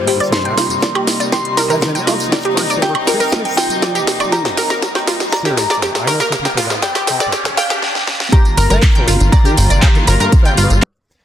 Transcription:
Already playing: string section D3 G3 A#3 F4, synth bell C5
0.07 synth arpeggio sound G4, open hi-hat
0.20 synth arpeggio sound D5, closed hi-hat
0.32 string section C3 D#4, synth bell C6, kick, snare, closed hi-hat, tambourine, riser
0.45 synth arpeggio sound G5, closed hi-hat
0.58 synth arpeggio sound F4, snare, open hi-hat, tambourine
0.70 closed hi-hat, tambourine
0.82 synth arpeggio sound D5, kick, snare, closed hi-hat, tambourine
0.95 synth arpeggio sound G4, closed hi-hat, high woodblock
1.07 snare, open hi-hat, tambourine
1.20 synth arpeggio sound D5, closed hi-hat, tambourine
1.32 synth arpeggio sound G4, synth bell C6, kick, snare, closed hi-hat, tambourine
1.45 closed hi-hat
1.57 synth arpeggio sound A#4, snare, open hi-hat, tambourine
1.70 synth arpeggio sound A#4, closed hi-hat, tambourine
1.82 kick, snare, closed hi-hat, tambourine
1.95 synth arpeggio sound G5, closed hi-hat, tambourine
2.07 synth arpeggio sound F4, snare, open hi-hat, tambourine, high woodblock
2.20 closed hi-hat, tambourine
2.32 synth arpeggio sound D5, kick, snare, closed hi-hat, tambourine
2.45 synth arpeggio sound G4, closed hi-hat
2.57 snare, open hi-hat, tambourine
2.70 synth arpeggio sound D5, closed hi-hat, tambourine
2.82 synth arpeggio sound G4, synth bell G5, kick, snare, closed hi-hat, tambourine
2.95 closed hi-hat, high woodblock
3.07 synth arpeggio sound A#4, snare, open hi-hat, tambourine
3.20 synth arpeggio sound A#4, closed hi-hat, tambourine
3.32 kick, snare, closed hi-hat, tambourine
3.45 synth arpeggio sound G5, closed hi-hat
3.57 synth arpeggio sound F4, synth bell G5, snare, open hi-hat, tambourine
3.70 closed hi-hat, tambourine
3.82 synth arpeggio sound D5, kick, snare, closed hi-hat, tambourine
3.95 synth arpeggio sound G4, closed hi-hat, tambourine
4.07 snare, open hi-hat, tambourine
4.20 synth arpeggio sound D5, closed hi-hat, tambourine, high woodblock
4.32 synth arpeggio sound G4, synth bell A#5, kick, snare, closed hi-hat, tambourine
4.45 snare, closed hi-hat
4.57 synth arpeggio sound A#4, snare, open hi-hat, tambourine
4.70 synth arpeggio sound A#4, snare, tambourine
4.82 kick, snare, closed hi-hat, tambourine
4.95 synth arpeggio sound G5, snare, closed hi-hat, high woodblock
5.07 synth arpeggio sound F4, snare, open hi-hat, tambourine
5.20 snare, closed hi-hat, tambourine
5.32 synth arpeggio sound D5, synth bell A#5, kick, snare, closed hi-hat, tambourine
5.45 synth arpeggio sound G4, snare, closed hi-hat
5.57 snare, open hi-hat, tambourine
5.70 synth arpeggio sound D5, snare, closed hi-hat, tambourine
5.82 synth arpeggio sound G4, kick, snare, closed hi-hat, tambourine
5.95 snare, closed hi-hat, tambourine
6.07 synth arpeggio sound A#4, snare, open hi-hat, tambourine, high woodblock
6.20 synth arpeggio sound A#4, snare, closed hi-hat, tambourine
6.32 kick, snare, closed hi-hat, tambourine
6.45 synth arpeggio sound G5, snare, closed hi-hat, tambourine
6.57 synth arpeggio sound F4, snare, open hi-hat, tambourine
6.70 snare, tambourine
6.82 synth arpeggio sound D5, synth bell G5, kick, snare, closed hi-hat, tambourine
6.95 synth arpeggio sound G4, snare, closed hi-hat, tambourine, high woodblock
7.07 snare, open hi-hat, tambourine
7.20 synth arpeggio sound D5, snare, closed hi-hat, tambourine
7.32 synth arpeggio sound G4, kick, snare, closed hi-hat, tambourine
7.45 snare, closed hi-hat, tambourine
7.57 synth bell F5, synth arpeggio sound G5, snare, open hi-hat, tambourine
7.70 synth arpeggio sound G4, snare, closed hi-hat, tambourine
7.82 snare
7.95 snare
8.07 snare
8.20 snare
8.32 string section D3 G3 A#3 F4, synth arpeggio sound G4 G5, synth bell A#5, kick, closed hi-hat, tambourine
8.45 closed hi-hat, tambourine
8.57 analog synth bass G1, synth arpeggio sound A#4 A#5, open hi-hat, tambourine
8.70 analog synth bass G1, synth arpeggio sound A#4 A#5, closed hi-hat, tambourine
8.82 kick, clap, closed hi-hat, tambourine
8.95 synth arpeggio sound G5 G6, closed hi-hat
9.07 analog synth bass G1, synth arpeggio sound F4 F5, open hi-hat, tambourine
9.20 analog synth bass G1, closed hi-hat, tambourine
9.32 synth arpeggio sound D5 D6, synth bell A#5, kick, closed hi-hat, tambourine
9.45 synth arpeggio sound G4 G5, closed hi-hat, tambourine
9.57 analog synth bass G1, open hi-hat, tambourine
9.70 analog synth bass G1, synth arpeggio sound D5 D6, closed hi-hat, tambourine
9.82 synth arpeggio sound G4 G5, kick, clap, closed hi-hat, tambourine
9.95 closed hi-hat, tambourine
10.07 analog synth bass G1, synth arpeggio sound A#4 A#5, open hi-hat, tambourine
10.20 analog synth bass G2, synth arpeggio sound A#4 A#5, closed hi-hat, tambourine
10.32 kick, closed hi-hat, tambourine
10.45 synth arpeggio sound G5 G6, closed hi-hat, tambourine
10.57 analog synth bass G1, synth arpeggio sound F4 F5, open hi-hat, tambourine
10.70 analog synth bass G1, closed hi-hat, tambourine

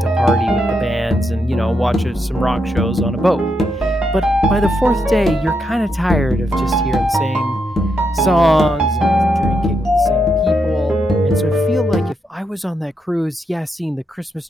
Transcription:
Already playing: analog synth bass F2
0.06 grand piano D#5, high conga
0.17 grand piano G5
0.27 grand piano G#5, high conga
0.38 grand piano G5
0.47 analog synth bass C2, grand piano G3 G#3 D#4 F5, high conga
0.58 grand piano E5
0.69 grand piano D#5, high conga
0.90 high conga
1.10 analog synth bass D#2, high conga
1.52 grand piano F#3 C#4 F4, high conga
1.73 high conga
1.94 high conga
2.15 analog synth bass G#1, high conga
2.34 grand piano F#3 A#3 C4, high conga
2.56 analog synth bass C2, high conga
2.76 analog synth bass C#2, high conga
2.98 high conga
3.17 grand piano D#3 F3 C4, high conga
3.39 grand piano G#4, high conga
3.60 grand piano C5, high conga
3.80 analog synth bass G#1, grand piano D#5, high conga
4.02 grand piano F5, high conga
4.23 grand piano G5, high conga
4.43 analog synth bass F#1, grand piano G#5, high conga
4.64 grand piano A5, high conga
4.85 grand piano E3 G#3 A#3 A#5, high conga
5.05 grand piano C#5, high conga
5.26 grand piano E5, high conga
5.47 analog synth bass C#2, grand piano A#5, high conga
5.69 high conga
5.89 analog synth bass A#1, high conga
6.09 analog synth bass G#1, high conga
6.31 high conga
6.51 grand piano F3 A#3 C4 C6, high conga
6.72 grand piano G#5, high conga
6.93 grand piano G5, high conga
7.13 analog synth bass G#2, grand piano A#5, high conga
7.35 grand piano C6, high conga
7.55 high conga
7.76 analog synth bass A#1, high conga
7.98 grand piano A#5
8.18 grand piano C#3 G#3 C4 G#5, high conga
8.39 grand piano C5, high conga
8.59 grand piano F5, high conga
8.80 analog synth bass D#2, grand piano G#5, high conga
9.00 grand piano F3 G3 C#4 G5, high conga
9.22 high conga
9.43 analog synth bass G#1, high conga
9.64 high conga
9.85 vibraphone F5, high conga
9.99 vibraphone D5
10.05 grand piano G#3 G#4 C5, vibraphone D#5, high conga
10.27 high conga
10.46 analog synth bass D#2, grand piano D#3 D#4 D#5, vibraphone C5, high conga
10.68 high conga
10.89 grand piano G#3 G#4 C5, high conga
11.10 analog synth bass G2, vibraphone A#4, high conga
11.30 grand piano D3 D4 D5, vibraphone A4, high conga
11.51 grand piano D3 D4 D5, high conga
11.73 high conga
11.93 grand piano F3 F4 G4, high conga

